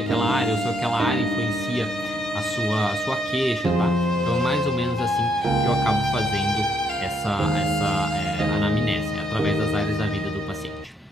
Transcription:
0, 0, Header, 1, 3, 480
1, 0, Start_track
1, 0, Tempo, 904977
1, 49, Time_signature, 4, 2, 24, 8
1, 1009, Tempo, 873362
1, 1969, Tempo, 899550
1, 2929, Tempo, 970874
1, 3889, Tempo, 990099
1, 5563, End_track
2, 0, Start_track
2, 0, Title_t, "Violin"
2, 0, Program_c, 0, 40
2, 43, Note_on_c, 0, 77, 67
2, 527, Note_on_c, 0, 75, 63
2, 535, Note_off_c, 0, 77, 0
2, 1966, Note_on_c, 0, 72, 73
2, 1974, Note_off_c, 0, 75, 0
2, 2680, Note_on_c, 0, 80, 67
2, 2688, Note_off_c, 0, 72, 0
2, 2921, Note_off_c, 0, 80, 0
2, 2924, Note_on_c, 0, 79, 79
2, 3639, Note_on_c, 0, 77, 60
2, 3646, Note_off_c, 0, 79, 0
2, 3880, Note_off_c, 0, 77, 0
2, 3883, Note_on_c, 0, 77, 72
2, 4372, Note_on_c, 0, 75, 54
2, 4379, Note_off_c, 0, 77, 0
2, 5563, Note_off_c, 0, 75, 0
2, 5563, End_track
3, 0, Start_track
3, 0, Title_t, "Grand piano"
3, 0, Program_c, 1, 0
3, 0, Control_c, 1, 64, 127
3, 0, Note_on_c, 1, 44, 42
3, 0, Note_on_c, 1, 60, 31
3, 0, Note_on_c, 1, 63, 31
3, 0, Note_on_c, 1, 68, 32
3, 49, Note_off_c, 1, 63, 0
3, 49, Note_on_c, 1, 43, 40
3, 49, Note_on_c, 1, 58, 31
3, 49, Note_on_c, 1, 63, 32
3, 49, Note_on_c, 1, 70, 31
3, 57, Control_c, 1, 64, 0
3, 59, Note_off_c, 1, 44, 0
3, 59, Note_off_c, 1, 68, 0
3, 60, Note_off_c, 1, 60, 0
3, 151, Control_c, 1, 64, 127
3, 516, Note_off_c, 1, 43, 0
3, 516, Note_off_c, 1, 58, 0
3, 516, Note_off_c, 1, 63, 0
3, 516, Note_off_c, 1, 70, 0
3, 527, Note_on_c, 1, 43, 42
3, 527, Note_on_c, 1, 70, 31
3, 528, Note_on_c, 1, 58, 35
3, 529, Note_on_c, 1, 63, 34
3, 1945, Note_off_c, 1, 43, 0
3, 1945, Note_off_c, 1, 70, 0
3, 1946, Note_off_c, 1, 58, 0
3, 1946, Note_off_c, 1, 63, 0
3, 1965, Note_on_c, 1, 60, 40
3, 1967, Note_on_c, 1, 41, 44
3, 1967, Note_on_c, 1, 68, 35
3, 1968, Note_on_c, 1, 65, 36
3, 1978, Control_c, 1, 64, 0
3, 2074, Control_c, 1, 64, 127
3, 2905, Note_off_c, 1, 60, 0
3, 2906, Note_off_c, 1, 41, 0
3, 2906, Note_off_c, 1, 68, 0
3, 2907, Note_off_c, 1, 65, 0
3, 2926, Note_on_c, 1, 37, 40
3, 2926, Note_on_c, 1, 58, 34
3, 2926, Note_on_c, 1, 70, 34
3, 2927, Note_on_c, 1, 65, 36
3, 2937, Control_c, 1, 64, 0
3, 3015, Control_c, 1, 64, 127
3, 3867, Note_off_c, 1, 37, 0
3, 3867, Note_off_c, 1, 58, 0
3, 3867, Note_off_c, 1, 65, 0
3, 3867, Note_off_c, 1, 70, 0
3, 3889, Note_on_c, 1, 39, 41
3, 3889, Note_on_c, 1, 68, 37
3, 3889, Note_on_c, 1, 72, 35
3, 3890, Note_on_c, 1, 56, 33
3, 3896, Control_c, 1, 64, 0
3, 3985, Control_c, 1, 64, 127
3, 4362, Note_off_c, 1, 39, 0
3, 4362, Note_off_c, 1, 56, 0
3, 4362, Note_off_c, 1, 68, 0
3, 4362, Note_off_c, 1, 72, 0
3, 4376, Note_on_c, 1, 56, 32
3, 4376, Note_on_c, 1, 72, 33
3, 4377, Note_on_c, 1, 39, 37
3, 4377, Note_on_c, 1, 68, 33
3, 4842, Note_off_c, 1, 39, 0
3, 4842, Note_off_c, 1, 56, 0
3, 4842, Note_off_c, 1, 68, 0
3, 4842, Note_off_c, 1, 72, 0
3, 4858, Note_on_c, 1, 58, 31
3, 4859, Note_on_c, 1, 39, 38
3, 4859, Note_on_c, 1, 67, 32
3, 4859, Note_on_c, 1, 70, 33
3, 4865, Control_c, 1, 64, 0
3, 4963, Control_c, 1, 64, 127
3, 5563, Note_off_c, 1, 39, 0
3, 5563, Note_off_c, 1, 58, 0
3, 5563, Note_off_c, 1, 67, 0
3, 5563, Note_off_c, 1, 70, 0
3, 5563, End_track
0, 0, End_of_file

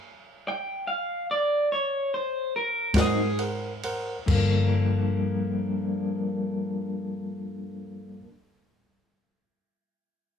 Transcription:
0, 0, Header, 1, 6, 480
1, 0, Start_track
1, 0, Key_signature, -2, "minor"
1, 0, Tempo, 823045
1, 969, Tempo, 860832
1, 1929, Tempo, 907716
1, 2404, Time_signature, 12, 3, 24, 8
1, 5634, End_track
2, 0, Start_track
2, 0, Title_t, "Clean electric guitar"
2, 0, Program_c, 0, 27
2, 281, Note_on_c, 0, 79, 104
2, 496, Note_off_c, 0, 79, 0
2, 510, Note_on_c, 0, 77, 83
2, 732, Note_off_c, 0, 77, 0
2, 764, Note_on_c, 0, 74, 100
2, 981, Note_off_c, 0, 74, 0
2, 1003, Note_on_c, 0, 73, 92
2, 1215, Note_off_c, 0, 73, 0
2, 1236, Note_on_c, 0, 72, 91
2, 1452, Note_off_c, 0, 72, 0
2, 1470, Note_on_c, 0, 70, 88
2, 1691, Note_off_c, 0, 70, 0
2, 1712, Note_on_c, 0, 68, 107
2, 1936, Note_off_c, 0, 68, 0
2, 5634, End_track
3, 0, Start_track
3, 0, Title_t, "Tine electric piano"
3, 0, Program_c, 1, 4
3, 1692, Note_on_c, 1, 70, 69
3, 1695, Note_on_c, 1, 72, 60
3, 1695, Note_on_c, 1, 78, 78
3, 1872, Note_off_c, 1, 70, 0
3, 1873, Note_off_c, 1, 72, 0
3, 1873, Note_off_c, 1, 78, 0
3, 1933, Note_on_c, 1, 78, 65
3, 1935, Note_on_c, 1, 70, 62
3, 1935, Note_on_c, 1, 72, 60
3, 2108, Note_off_c, 1, 70, 0
3, 2108, Note_off_c, 1, 72, 0
3, 2108, Note_off_c, 1, 78, 0
3, 2172, Note_on_c, 1, 72, 65
3, 2173, Note_on_c, 1, 70, 70
3, 2173, Note_on_c, 1, 78, 72
3, 2347, Note_off_c, 1, 70, 0
3, 2347, Note_off_c, 1, 72, 0
3, 2347, Note_off_c, 1, 78, 0
3, 2400, Note_on_c, 1, 69, 69
3, 2411, Note_on_c, 1, 70, 58
3, 2419, Note_on_c, 1, 77, 72
3, 4467, Note_off_c, 1, 69, 0
3, 4478, Note_off_c, 1, 70, 0
3, 4486, Note_off_c, 1, 77, 0
3, 5634, End_track
4, 0, Start_track
4, 0, Title_t, "Clean electric guitar"
4, 0, Program_c, 2, 27
4, 1684, Note_on_c, 2, 63, 82
4, 1691, Note_on_c, 2, 60, 67
4, 1694, Note_on_c, 2, 54, 63
4, 1696, Note_on_c, 2, 44, 62
4, 1831, Note_off_c, 2, 63, 0
4, 1834, Note_off_c, 2, 60, 0
4, 1836, Note_off_c, 2, 54, 0
4, 1837, Note_off_c, 2, 44, 0
4, 2394, Note_on_c, 2, 43, 69
4, 2409, Note_on_c, 2, 53, 79
4, 2424, Note_on_c, 2, 58, 82
4, 2439, Note_on_c, 2, 62, 95
4, 4482, Note_off_c, 2, 43, 0
4, 4497, Note_off_c, 2, 53, 0
4, 4512, Note_off_c, 2, 58, 0
4, 4527, Note_off_c, 2, 62, 0
4, 5634, End_track
5, 0, Start_track
5, 0, Title_t, "Picked electric bass"
5, 0, Program_c, 3, 34
5, 1683, Note_on_c, 3, 44, 91
5, 2382, Note_off_c, 3, 44, 0
5, 2405, Note_on_c, 3, 31, 89
5, 4472, Note_off_c, 3, 31, 0
5, 5634, End_track
6, 0, Start_track
6, 0, Title_t, "Drums"
6, 1682, Note_on_c, 9, 51, 83
6, 1683, Note_on_c, 9, 36, 85
6, 1697, Note_on_c, 9, 38, 118
6, 1737, Note_off_c, 9, 51, 0
6, 1739, Note_off_c, 9, 36, 0
6, 1753, Note_off_c, 9, 38, 0
6, 1931, Note_on_c, 9, 51, 61
6, 1984, Note_off_c, 9, 51, 0
6, 2167, Note_on_c, 9, 51, 67
6, 2220, Note_off_c, 9, 51, 0
6, 2404, Note_on_c, 9, 36, 116
6, 2404, Note_on_c, 9, 49, 101
6, 2456, Note_off_c, 9, 49, 0
6, 2457, Note_off_c, 9, 36, 0
6, 5634, End_track
0, 0, End_of_file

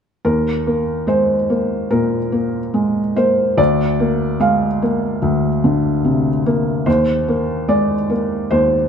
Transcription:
0, 0, Header, 1, 2, 480
1, 0, Start_track
1, 0, Tempo, 834492
1, 141, Time_signature, 4, 2, 24, 8
1, 2061, Tempo, 821918
1, 5158, End_track
2, 0, Start_track
2, 0, Title_t, "Felt piano"
2, 0, Program_c, 0, 0
2, 142, Note_on_c, 0, 70, 44
2, 144, Note_on_c, 0, 39, 30
2, 261, Control_c, 0, 64, 127
2, 385, Note_on_c, 0, 58, 25
2, 599, Note_off_c, 0, 70, 0
2, 615, Note_on_c, 0, 56, 22
2, 620, Note_on_c, 0, 72, 43
2, 767, Note_off_c, 0, 58, 0
2, 858, Note_off_c, 0, 56, 0
2, 862, Note_on_c, 0, 58, 25
2, 1077, Note_off_c, 0, 72, 0
2, 1079, Note_off_c, 0, 39, 0
2, 1096, Note_on_c, 0, 70, 47
2, 1100, Note_on_c, 0, 46, 30
2, 1245, Note_off_c, 0, 58, 0
2, 1336, Note_on_c, 0, 58, 28
2, 1483, Note_off_c, 0, 46, 0
2, 1575, Note_on_c, 0, 56, 29
2, 1721, Note_off_c, 0, 58, 0
2, 1794, Note_off_c, 0, 70, 0
2, 1817, Note_off_c, 0, 56, 0
2, 1818, Note_on_c, 0, 58, 29
2, 1821, Note_on_c, 0, 72, 49
2, 2043, Note_off_c, 0, 72, 0
2, 2055, Note_on_c, 0, 38, 40
2, 2057, Note_on_c, 0, 74, 59
2, 2059, Note_off_c, 0, 58, 0
2, 2071, Control_c, 0, 64, 0
2, 2181, Control_c, 0, 64, 127
2, 2304, Note_on_c, 0, 58, 36
2, 2517, Note_off_c, 0, 74, 0
2, 2537, Note_on_c, 0, 56, 30
2, 2542, Note_on_c, 0, 77, 48
2, 2687, Note_off_c, 0, 58, 0
2, 2779, Note_off_c, 0, 56, 0
2, 2785, Note_on_c, 0, 58, 34
2, 2997, Note_off_c, 0, 38, 0
2, 3018, Note_on_c, 0, 38, 36
2, 3169, Note_off_c, 0, 58, 0
2, 3262, Note_on_c, 0, 50, 33
2, 3500, Note_on_c, 0, 48, 33
2, 3645, Note_off_c, 0, 50, 0
2, 3718, Note_off_c, 0, 77, 0
2, 3740, Note_off_c, 0, 48, 0
2, 3743, Note_on_c, 0, 58, 35
2, 3955, Note_off_c, 0, 38, 0
2, 3975, Note_on_c, 0, 72, 52
2, 3977, Note_on_c, 0, 39, 38
2, 3981, Note_off_c, 0, 58, 0
2, 3990, Control_c, 0, 64, 0
2, 4072, Control_c, 0, 64, 127
2, 4221, Note_on_c, 0, 58, 35
2, 4433, Note_off_c, 0, 72, 0
2, 4455, Note_on_c, 0, 56, 29
2, 4457, Note_on_c, 0, 74, 48
2, 4604, Note_off_c, 0, 58, 0
2, 4697, Note_off_c, 0, 56, 0
2, 4697, Note_on_c, 0, 58, 27
2, 4915, Note_off_c, 0, 39, 0
2, 4916, Note_off_c, 0, 74, 0
2, 4936, Note_on_c, 0, 72, 53
2, 4941, Note_on_c, 0, 39, 36
2, 5084, Note_off_c, 0, 58, 0
2, 5158, Note_off_c, 0, 39, 0
2, 5158, Note_off_c, 0, 72, 0
2, 5158, End_track
0, 0, End_of_file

